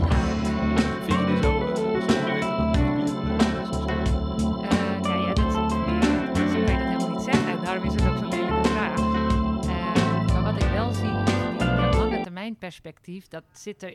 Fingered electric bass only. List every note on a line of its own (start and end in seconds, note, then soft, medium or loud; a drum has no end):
0.12 0.55 D2 medium
0.62 0.90 D2 medium
1.09 1.38 F#2 medium
1.94 muted fingered electric bass stroke soft
2.09 2.24 D3 loud
2.42 muted fingered electric bass stroke soft
2.58 2.76 D2 medium
2.75 2.89 C2 medium
3.07 muted fingered electric bass stroke soft
3.23 3.52 D2 medium
3.72 4.29 D2 medium
4.38 4.53 D2 medium
4.55 muted fingered electric bass stroke soft
4.71 5.28 F#2 medium
5.37 5.80 D2 medium
5.86 6.15 D2 medium
6.35 6.63 F#2 medium
7.19 muted fingered electric bass stroke soft
7.34 7.49 D3 medium
7.66 muted fingered electric bass stroke soft
7.84 8.01 D2 medium
7.99 8.14 C2 medium
8.32 muted fingered electric bass stroke soft
8.49 8.78 D2 medium
8.97 9.54 D2 medium
9.63 9.78 D2 medium
9.81 muted fingered electric bass stroke soft
9.96 10.53 A1 medium
10.61 11.05 G1 medium
11.12 11.40 G1 medium
11.45 muted fingered electric bass stroke soft
11.61 11.89 B1 medium